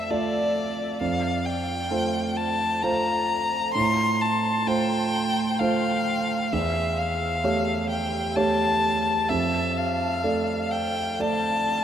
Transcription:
Already playing: grand piano F2 A3 F4 D5, violin E5
0.10 grand piano A3 F4 D5, violin D5
1.01 grand piano F2, violin F5
1.45 violin G5
1.91 grand piano A3 F4 C5
2.36 violin A5
2.82 grand piano A3 F4 C5, violin A#5
3.74 grand piano A2, violin C6
4.21 violin A5
4.67 grand piano A3 F4 C5, violin G5
5.60 grand piano A3 F4 C5, violin F5
6.53 grand piano E2, violin E5
6.99 violin F5
7.44 grand piano A3 G4 C#5
7.90 violin G5
8.36 grand piano A3 G4 C#5, violin A5
9.29 grand piano F2, violin E5
9.77 violin F5
10.24 grand piano A3 A4 D5
10.71 violin G5
11.20 grand piano A3 A4 D5, violin A5

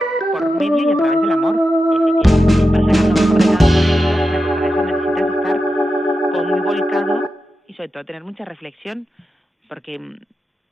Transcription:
0.01 tonewheel organ B4
0.21 tonewheel organ G4
0.40 tonewheel organ E4
0.60 tonewheel organ D4
0.99 tonewheel organ E4
2.24 fingered electric bass F1, tonewheel organ G3 A3 D#4, kick, snare
2.48 snare
2.93 snare
3.16 snare
3.40 snare
3.60 fingered electric bass E2, tonewheel organ D4 F#4 G#4, kick, crash

